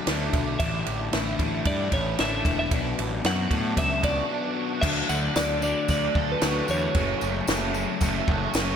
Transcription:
Already playing: D3 D4
0.06 D2 D3 F#3 A3 D4, snare, ride
0.32 B1 D4, kick, ride
0.59 A1 A2 D3 E3 A3 D4 E5, kick, ride
0.86 A1, ride
1.11 A1 A2 D3 E3 A3 D4 E4, snare, ride
1.38 A1 E3 A3 D4, kick, ride
1.65 G2 D3 D5, kick, ride
1.91 A1 E3 A3 D4 E4 C#5, kick, ride
2.18 A1 D3 E3 A3 D4 E5, snare, ride
2.45 E1 E4, kick, ride
2.59 E5
2.70 B1 B2 F#3 B3 D4 D5, kick, ride
2.99 A1, ride
3.22 F#2 B2 F#3 B3 D4 F#4 F#5, snare, ride
3.49 A2 F#3 B3 D4, kick, ride
3.77 C#2 B3 E5, kick, ride
4.02 F#3 B3 D4 F#4 D5, kick, ride
4.29 B2 F#3 B3 D4
4.56 F#4
4.81 D2 D3 F#3 A3 E5, kick, crash, tambourine
4.86 D4
5.09 D2 F#3 A3 D4 F#5, tambourine
5.35 D2 D3 F#3 A3 D4 D5, snare, tambourine, crash
5.62 D3 F#3 A3 D4 D5, tambourine
5.88 D2 D5, kick, tambourine, crash
6.14 D2 F#3 A3 D4 A4, kick
6.32 B4
6.40 D2 D3 F#3 A3 D4 F#4, snare, tambourine, crash
6.68 E2 D3 C#5, tambourine
6.94 F#1 F#2 C#3 F#3 A3 C#4, kick, tambourine, crash
7.21 F#1 C#3 F#3 A3 C#4, tambourine
7.47 F#1 F#2 C#3 F#3 A3 C#4, snare, tambourine, crash
7.74 E3 F#3 A3 C#4, tambourine
8.01 F#1 A3, kick, tambourine, crash
8.28 F#1 F#3 A3 C#4 F#4, kick
8.54 F#1 C#3 F#3 A3 C#4, snare, tambourine, crash

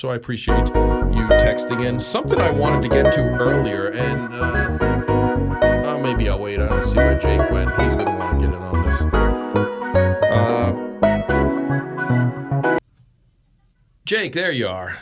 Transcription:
0.47 G#1 B3 D#4 F#4 A#4
0.62 muted clean electric guitar stroke
0.74 G#1 B3 D#4 F#4 A#4, muted clean electric guitar stroke
0.89 B3 F#4 A#4
1.02 F#1, muted clean electric guitar stroke
1.16 B3 F#4 A#4
1.28 G#1 B3 D#4 F#4 A#4 D#5
1.43 muted clean electric guitar stroke
1.56 muted clean electric guitar stroke
1.70 B3 F#4 A#4
1.83 G#1, muted clean electric guitar stroke
1.97 muted clean electric guitar stroke
2.10 muted clean electric guitar stroke
2.24 C#2, muted clean electric guitar stroke
2.30 A#4
2.36 F#1 B3 F#4 A#4 B4
2.51 G#1, muted clean electric guitar stroke
2.63 C#2 D#4 E4 F#4 B4
2.78 muted clean electric guitar stroke
2.91 C#2 D#4 E4 F#4 B4 C#5, muted clean electric guitar stroke
3.05 E4 F#4 C#5 D#5
3.18 B1, muted clean electric guitar stroke
3.32 E4 F#4 B4
3.45 C#2 D#4 E4 F#4 B4
3.59 muted clean electric guitar stroke
3.72 muted clean electric guitar stroke
3.86 muted clean electric guitar stroke
3.99 C#2 E4 F#4 B4
4.13 E4 F#4 B4
4.27 muted clean electric guitar stroke
4.40 E2 E4 F#4 B4
4.53 C#2 E4 F#4 C#5
4.68 D#2, muted clean electric guitar stroke
4.80 G#1 B3 D#4 F#4 A#4
4.95 muted clean electric guitar stroke
5.08 G#1 B3 D#4 F#4 A#4, muted clean electric guitar stroke
5.22 B3 F#4 A#4
5.35 F#1, muted clean electric guitar stroke
5.49 B3 F#4 A#4
5.62 G#1 B3 D#4 F#4 A#4 B4 D#5
5.76 muted clean electric guitar stroke
5.89 muted clean electric guitar stroke
6.03 B3 F#4 A#4
6.16 G#1, muted clean electric guitar stroke
6.30 muted clean electric guitar stroke
6.43 muted clean electric guitar stroke
6.57 C#2, muted clean electric guitar stroke
6.70 F#1 B3 F#4 A#4 B4
6.84 G#1, muted clean electric guitar stroke
6.96 C#2 D#4 E4 F#4 B4 D#5
7.11 muted clean electric guitar stroke
7.23 C#2 D#4 E4 F#4 A#4, muted clean electric guitar stroke
7.38 E4 F#4 C#5 E5
7.51 B1, muted clean electric guitar stroke
7.65 E4 F#4 B4
7.78 C#2 D#4 E4 F#4 G#4 B4 F#5
7.93 muted clean electric guitar stroke
7.99 G5
8.05 G#5, muted clean electric guitar stroke
8.19 E4 F#4 B4
8.32 C#2, muted clean electric guitar stroke
8.46 muted clean electric guitar stroke
8.59 muted clean electric guitar stroke
8.73 E2 E4 F#4 B4
8.85 C#2 E4 F#4 C#5
9.00 D#2, muted clean electric guitar stroke
9.12 G#1 G#3 B3 D#4 F#4 G#4 A4 A#4 A#5
9.20 A#4
9.27 muted clean electric guitar stroke
9.40 muted clean electric guitar stroke
9.54 G#2 B3 F#4 A#4 B4
9.67 muted clean electric guitar stroke
9.81 B3 F#4 A#4
9.94 F#2 B3 F#4 A#4 C#5
10.08 muted clean electric guitar stroke
10.21 G#2 D#5, muted clean electric guitar stroke
10.35 G#2 B3 F#4 A#4
10.48 B3 D#4 F#4 A#4, muted clean electric guitar stroke
10.62 F#2, muted clean electric guitar stroke
10.75 muted clean electric guitar stroke
10.89 muted clean electric guitar stroke
11.02 G#1 B3 F#4 A#4 E5
11.16 muted clean electric guitar stroke
11.28 C#2 C#3 E3 B3 C#4 E4 F#4 B4
11.43 muted clean electric guitar stroke
11.55 muted clean electric guitar stroke
11.70 C#3 E4 F#4 C#5
11.82 muted clean electric guitar stroke
11.97 E4 F#4 B4
12.09 B2 E4 F#4 B4
12.23 muted clean electric guitar stroke
12.36 C#3, muted clean electric guitar stroke
12.50 C#3, muted clean electric guitar stroke
12.63 D#4 E4 F#4 B4 G#5

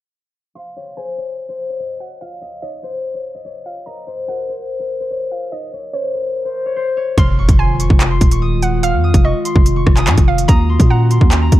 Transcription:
0.55 F5 C6
0.77 C#5
0.97 C5 G#5
1.18 C#5
1.49 C5
1.70 C#5
1.80 D#5
2.00 F#5
2.21 F5
2.42 D#5
2.62 C#5 D#5
2.83 C5
3.14 C#5
3.35 D#5
3.45 C#5
3.66 F5
3.86 D#5 A#5
4.07 C5
4.28 A#4 F#5
4.49 C5
4.80 A#4
5.00 C5
5.11 C#5
5.32 F5
5.52 D#5
5.73 C#5
5.93 C5 C#5
6.14 A#4
6.45 C5
6.66 C#5
6.76 C5
6.97 C#5
7.17 F1 D#3 G#3 F4 C6 F6, kick, closed hi-hat, impact
7.38 D#1 C#6
7.49 F1, kick, closed hi-hat
7.59 G#5 C6
7.80 C#6, closed hi-hat
7.90 F1, kick
8.00 clap, closed hi-hat
8.11 C6
8.21 D#1, kick, closed hi-hat
8.31 C#6, closed hi-hat
8.42 D#6
8.62 F#5, closed hi-hat
8.83 F5 F6, closed hi-hat
8.94 F2
9.04 D#6
9.14 F1, kick, closed hi-hat
9.24 D#5 C#6
9.45 C6, closed hi-hat
9.56 F1, kick
9.66 closed hi-hat
9.76 C#6
9.87 F1, kick, cross-stick
9.97 D#6, clap, closed hi-hat
10.07 G#2 C#6, clap, closed hi-hat
10.18 F1, kick, closed hi-hat
10.28 F5
10.38 closed hi-hat
10.48 D#2 D#3 C#4 F#4 A#5 D#6, kick, closed hi-hat
10.69 C6
10.80 A#2, kick, closed hi-hat
10.90 F#5 A#5
11.11 C6, closed hi-hat
11.21 D#2, kick
11.31 clap, closed hi-hat
11.42 A#5
11.52 D#2, kick, closed hi-hat

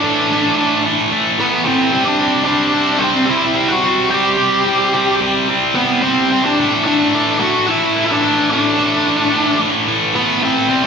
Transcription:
Already playing: D4 D5
0.02 A2 E3 A3
0.31 A2 E3 A3
0.57 A2 E3 A3
0.85 A2 E3 A3
1.11 A2 E3 A3
1.38 A2 E3 A3 B3 B4
1.66 A2 E3 A3 C4 C5
1.92 C3 G3 C4
2.05 D4 D5
2.19 C3 G3 C4
2.45 C3 G3 C4 D4 D5
2.74 C3 G3 C4
2.99 C3 G3 C4 C5
3.04 C4
3.26 C3 G3 C4 E5
3.30 E4
3.55 C3 G3 C4
3.68 F#4 F#5
3.83 C3 G3 C4
4.11 C3 G3 C4 G4 G5
4.37 C3 G3 C4
4.64 C3 G3 C4
4.93 C3 G3 C4
5.21 C3 G3 C4
5.49 C3 G3 C4
5.75 C3 G3 B3 C4 B4
6.02 C3 G3 C4 C5
6.31 C3 G3 C4
6.44 D4 D5
6.59 A2 E3 A3
6.84 A2 E3 A3 D4 D5
7.14 A2 E3 A3
7.39 A2 E3 A3 F#4 F#5
7.68 A2 E3 A3 E4 E5
7.96 A2 E3 A3
8.11 D4 D5
8.23 A2 E3 A3
8.51 A2 E3 A3 D4 D5
8.78 A2 E3 A3
9.05 A2 E3 A3
9.32 A2 E3 A3
9.60 A2 E3 A3
9.87 A2 E3 A3
10.14 A2 E3 A3 B3 B4
10.41 A2 E3 A3 C4 C5
10.68 C3 G3 C4

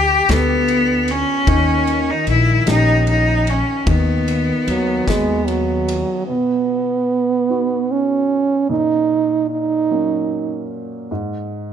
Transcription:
Already playing: D2 D3 G4
0.29 D2 B3 G4 A4, snare, ride
0.68 ride
1.08 C#4, ride
1.47 D#2 D#3, kick, ride
1.87 ride
2.10 D#4
2.27 A#1 E4, ride
2.66 A#1 C#4 D#4 G4, snare, ride
3.07 D#4, ride
3.47 C#4, ride
3.86 D#2 D#3 B3, kick, ride
4.28 ride
4.68 D#2 F#3, ride
5.06 D#2 G#3 B3 F#4 G#4, kick, snare, ride
5.47 F#3, ride
5.88 ride
6.27 B2 B3
7.49 B3 D#4 F#4
7.91 C#4
8.69 A#2 D#4
9.50 D#4
9.90 F#3 A#3 C#4
11.11 G#2

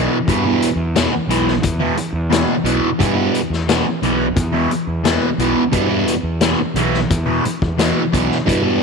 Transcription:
Already playing: E2 B2 E3
0.27 E2 G2 B2 E3, kick, closed hi-hat
0.45 E2 B2 E3
0.62 closed hi-hat
0.76 E2
0.95 E2 B2 E3, snare, closed hi-hat
1.12 muted distorted electric guitar stroke
1.27 B1 E2 B2 E3, closed hi-hat
1.48 snare
1.63 E2, kick, closed hi-hat
1.79 E2 B2 E3
1.97 muted distorted electric guitar stroke, closed hi-hat
2.13 E2
2.30 E2 B2 E3, snare, closed hi-hat
2.64 B1 E2 B2 E3, closed hi-hat
2.99 E2 G2 B2 E3, kick, closed hi-hat
3.15 E2 B2 E3
3.35 closed hi-hat
3.50 E2, snare
3.68 E2 B2 E3, snare, closed hi-hat
3.86 muted distorted electric guitar stroke
4.02 B1 E2 B2 E3, closed hi-hat
4.36 E2, kick, closed hi-hat
4.53 E2 B2 E3
4.71 muted distorted electric guitar stroke, closed hi-hat
4.87 E2
5.04 E2 B2 E3, snare, closed hi-hat
5.38 B1 E2 B2 E3, closed hi-hat
5.72 E2 G2 B2 E3, kick, closed hi-hat
5.89 E2 B2 E3
6.08 closed hi-hat
6.23 E2
6.41 E2 B2 E3, snare, closed hi-hat
6.60 muted distorted electric guitar stroke
6.74 B1 E2 B2 E3, closed hi-hat
6.94 snare
7.10 E2, kick, closed hi-hat
7.26 E2 B2 E3
7.44 muted distorted electric guitar stroke, closed hi-hat
7.62 E2, kick
7.78 E2 B2 E3, snare, closed hi-hat
8.12 B1 E2 B2 E3, kick, closed hi-hat
8.31 snare
8.46 E2 G2 B2 E3, kick, closed hi-hat
8.63 E2 B2 E3

